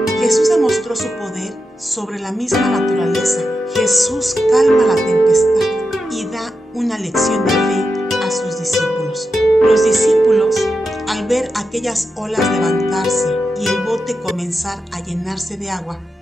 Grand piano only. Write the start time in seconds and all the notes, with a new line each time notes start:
Already playing: A3 C4 D#4 G4 C5
2.52 G3 B3 D4 B4 F#5
4.67 A3 C4 D#4 G4 C5
7.14 A3 C4 D#4 G4 C5
7.45 G3 B3 D4 A4 F#5
7.55 B4
9.61 A3 C4 D#4 G4 C5
12.37 G3 B3 D4 B4 F#5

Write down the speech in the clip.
Jesús demostró su poder sobre la misma naturaleza. Jesús calma la tempestad y da una lección de fe a sus discípulos. Los discípulos, al ver aquellas olas levantarse y el bote comenzar a llenarse de agua,